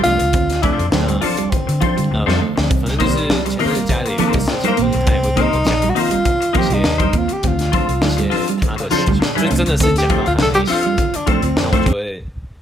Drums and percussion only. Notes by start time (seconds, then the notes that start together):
0.04 closed hi-hat
0.19 closed hi-hat
0.32 kick, closed hi-hat, low conga
0.50 snare, closed hi-hat
0.63 kick, closed hi-hat, high conga
0.79 closed hi-hat
0.92 snare, muted conga, high conga
1.08 closed hi-hat
1.22 open hi-hat, muted conga, high conga
1.37 closed hi-hat
1.52 kick, closed hi-hat, low conga
1.69 closed hi-hat
1.81 kick, closed hi-hat, muted conga, high conga
1.98 closed hi-hat
2.12 muted conga
2.28 snare, high conga
2.41 muted conga, low conga
2.58 snare
2.70 kick, closed hi-hat, muted conga, low conga
2.86 snare, closed hi-hat
3.00 kick, closed hi-hat, high conga
3.17 closed hi-hat
3.30 snare, high conga
3.46 closed hi-hat
3.59 open hi-hat, high conga
3.75 closed hi-hat
3.89 kick, closed hi-hat, muted conga, low conga
4.06 closed hi-hat
4.18 closed hi-hat, high conga
4.33 kick, closed hi-hat
4.48 snare
4.64 closed hi-hat, high conga
4.77 closed hi-hat
4.93 closed hi-hat
5.06 kick, closed hi-hat, muted conga, low conga
5.23 closed hi-hat
5.37 kick, closed hi-hat, high conga
5.53 closed hi-hat
5.65 snare, muted conga, high conga
5.82 closed hi-hat
5.96 open hi-hat, muted conga, high conga
6.11 closed hi-hat
6.25 kick, closed hi-hat, low conga
6.42 closed hi-hat
6.54 kick, closed hi-hat, muted conga, high conga
6.70 closed hi-hat
6.84 snare, muted conga
7.00 kick, closed hi-hat, high conga
7.13 kick, closed hi-hat, muted conga
7.29 closed hi-hat
7.43 kick, closed hi-hat, low conga
7.59 snare, closed hi-hat
7.73 kick, closed hi-hat, muted conga, high conga
7.89 closed hi-hat
8.02 snare, muted conga, high conga
8.18 closed hi-hat
8.31 open hi-hat, high conga
8.48 closed hi-hat
8.62 kick, closed hi-hat, low conga
8.78 closed hi-hat
8.91 closed hi-hat, high conga
9.06 kick, closed hi-hat
9.22 snare
9.36 closed hi-hat, high conga
9.51 closed hi-hat
9.66 closed hi-hat
9.79 kick, closed hi-hat, low conga
9.96 snare, closed hi-hat
10.09 kick, closed hi-hat, muted conga, high conga
10.26 closed hi-hat
10.38 snare, high conga
10.54 closed hi-hat
10.67 open hi-hat, high conga
10.83 closed hi-hat
10.97 kick, closed hi-hat, low conga
11.14 closed hi-hat
11.27 kick, closed hi-hat, muted conga, high conga
11.42 closed hi-hat
11.57 snare
11.73 kick, closed hi-hat, high conga
11.86 kick, closed hi-hat, low conga